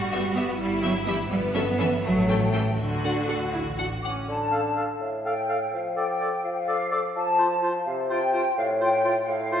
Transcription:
Already playing: G1 G3 F#4
0.12 B3 G4 E5
0.35 B3 G4 E5
0.59 G1 G3 E4
0.83 F#3 B3 G4 E5
1.07 E3 B3 G4 E5
1.30 G1 G3 B3
1.55 F#3 C#4 A4 E5
1.79 E3 C#4 A4 E5
2.03 A1 F#3 A3
2.28 C#4 A4 G5
2.53 E3 C#4 A4 G5
2.78 D2 D3 F#4
3.03 D4 A4 F#5
3.28 D4 A4 F#5
3.53 A1 E4
3.78 D4 F#5
4.02 C#4 F#5 D6
4.28 D3 A5
4.52 A4 F5
4.76 A4 F5 A5
5.00 A2 F5
5.24 A4 F5 G5
5.49 A4 F5
5.73 F3 F5
5.96 A4 D5 G5
6.21 A4 D5
6.44 F3 F5
6.51 G5
6.58 F5
6.67 A4 D5
6.91 A4 D5 D6
7.15 F3 A5
7.39 F4 C5
7.62 F4 C5 A5
7.85 C3 F5
8.09 F4 C5 G5
8.33 F4 C5
8.57 A2 F5
8.81 F4 C5 G5
9.05 F4 C5
9.28 A2 F5
9.52 F4 C5

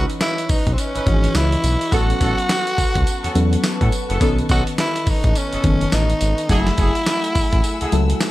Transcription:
Already playing: E3 C#4 D#4 B4 C#5 D#5 C#6
0.10 closed hi-hat
0.21 E4, snare, clap, closed hi-hat, tambourine
0.38 closed hi-hat
0.49 B1 D#4, kick, open hi-hat, tambourine
0.67 B1, kick, closed hi-hat
0.73 C4
0.78 C#4, closed hi-hat, tambourine
0.95 G#1 C#4 D#4 E4 B4, closed hi-hat
1.06 G#1 E3 C#4 F#4 D#5, kick, closed hi-hat
1.14 G#4
1.24 closed hi-hat
1.35 C#2 E4, snare, clap, closed hi-hat, tambourine
1.52 closed hi-hat
1.64 B1, closed hi-hat, tambourine
1.81 closed hi-hat
1.92 A1 F#3 B3 C#4 F#4 A4 B4 F#5 A5, kick, closed hi-hat, tambourine
2.10 closed hi-hat
2.20 A1 B3 C#4 F#4 A4, kick, closed hi-hat, tambourine
2.38 closed hi-hat
2.49 snare, clap, closed hi-hat, tambourine
2.67 closed hi-hat
2.78 C#2, kick, open hi-hat, tambourine
2.95 C#2, kick, closed hi-hat
3.07 closed hi-hat, tambourine
3.23 E2 B3 C#4 F#4 A4, closed hi-hat
3.34 E2 F#3 B3 C#4 A4, closed hi-hat
3.53 closed hi-hat
3.64 snare, clap, closed hi-hat, tambourine
3.81 A2 B3 C#4 F#4 A4, kick, closed hi-hat
3.92 closed hi-hat, tambourine
4.09 F#1 B3 C#4 F#4 A4, closed hi-hat
4.20 B1 D#3 B3 C#4 D#4 A4 D#5, kick, closed hi-hat, tambourine
4.38 closed hi-hat
4.49 B1 B3 C#4 D#4 F#4 A4, kick, closed hi-hat, tambourine
4.67 closed hi-hat
4.78 E4, snare, clap, closed hi-hat, tambourine
4.96 closed hi-hat
5.07 A1 D#4, kick, open hi-hat, tambourine
5.24 A1, kick, closed hi-hat
5.35 C#4, closed hi-hat, tambourine
5.52 F#1 B3 C#4 D#4 A4, closed hi-hat
5.63 F#1 D#3 B3 C#4 A4, kick, closed hi-hat
5.81 closed hi-hat
5.92 A1 D#4, snare, clap, closed hi-hat, tambourine
6.10 closed hi-hat
6.21 G#1, closed hi-hat, tambourine
6.38 closed hi-hat
6.49 F#1 F#3 A3 E4 F#4 G#4 F#5 G#5 E6, kick, closed hi-hat, tambourine
6.67 snare, closed hi-hat
6.78 F#1 A3 E4 F#4 G#4, kick, closed hi-hat, tambourine
6.95 closed hi-hat
7.06 snare, clap, closed hi-hat, tambourine
7.24 closed hi-hat
7.35 A1, kick, open hi-hat, tambourine
7.53 A1, kick, closed hi-hat
7.64 closed hi-hat, tambourine
7.81 C#2 A3 E4 F#4 G#4, closed hi-hat
7.92 C#2 F#3 A3 E4 A4, closed hi-hat
8.10 closed hi-hat
8.21 snare, clap, closed hi-hat, tambourine

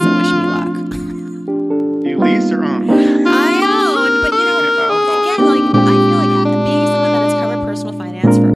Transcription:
Already playing: F4
0.03 F3 A3 C4 D4 E4
0.13 F4
1.48 D4 G4
1.70 D4 A4
2.06 C4 F4
2.18 G3 A#3 B3 D#4 F4
2.89 A#3 C4 D4 D#4 G4
3.25 F4
3.62 G4
3.96 A#4
4.32 A#4
4.89 G#4
5.38 A#3 C4 D4 D#4 G4
5.42 G4
5.73 A#2 G#3 C4 D4 F4 G4
5.78 G4
6.45 D4
8.23 A#2 G#3 C4 D4 F4
8.28 A#4

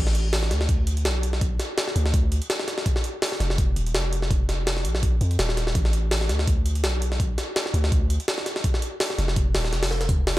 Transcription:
Already playing: A1
0.07 snare
0.15 closed hi-hat
0.33 snare, open hi-hat
0.43 snare
0.51 D2, snare, closed hi-hat
0.61 snare
0.69 kick, closed hi-hat
0.87 closed hi-hat
0.97 closed hi-hat
1.05 B1, snare, closed hi-hat
1.23 closed hi-hat
1.33 snare
1.41 kick, closed hi-hat
1.60 snare, closed hi-hat
1.78 snare, closed hi-hat
1.88 snare
1.96 D2, closed hi-hat
2.06 snare
2.14 kick, closed hi-hat
2.32 closed hi-hat
2.42 closed hi-hat
2.50 snare, closed hi-hat
2.60 snare
2.68 snare, closed hi-hat
2.78 snare
2.86 kick, closed hi-hat
2.96 snare
3.04 closed hi-hat
3.22 snare, open hi-hat
3.32 snare
3.40 F1, snare, closed hi-hat
3.50 snare
3.58 kick, closed hi-hat
3.76 D#1, closed hi-hat
3.86 closed hi-hat
3.95 F1, snare, closed hi-hat
4.13 closed hi-hat
4.22 snare
4.31 kick, closed hi-hat
4.49 snare, closed hi-hat
4.67 snare, closed hi-hat
4.77 snare
4.85 A#1, closed hi-hat
4.95 snare
5.03 kick, closed hi-hat
5.21 F2, closed hi-hat
5.31 closed hi-hat
5.39 D#1, snare, closed hi-hat
5.49 snare
5.57 snare, closed hi-hat
5.67 snare
5.75 A1, kick, closed hi-hat
5.85 snare
5.93 closed hi-hat
6.11 snare, open hi-hat
6.21 snare
6.29 D2, snare, closed hi-hat
6.39 snare
6.47 kick, closed hi-hat
6.66 closed hi-hat
6.75 closed hi-hat
6.84 B1, snare, closed hi-hat
7.02 closed hi-hat
7.12 snare
7.20 kick, closed hi-hat
7.38 snare, closed hi-hat
7.56 snare, closed hi-hat
7.66 snare
7.74 D2, closed hi-hat
7.84 snare
7.92 kick, closed hi-hat
8.10 closed hi-hat
8.20 closed hi-hat
8.28 snare, closed hi-hat
8.38 snare
8.46 snare, closed hi-hat
8.56 snare
8.64 kick, closed hi-hat
8.74 snare
8.82 closed hi-hat
9.00 snare, open hi-hat
9.10 snare
9.18 F1, snare, closed hi-hat
9.28 snare
9.36 kick, closed hi-hat
9.55 D#1, snare, open hi-hat
9.65 snare
9.73 F1, snare, closed hi-hat
9.83 snare, open hi-hat
9.91 snare
10.01 snare, closed hi-hat
10.09 kick, closed hi-hat
10.27 snare, open hi-hat

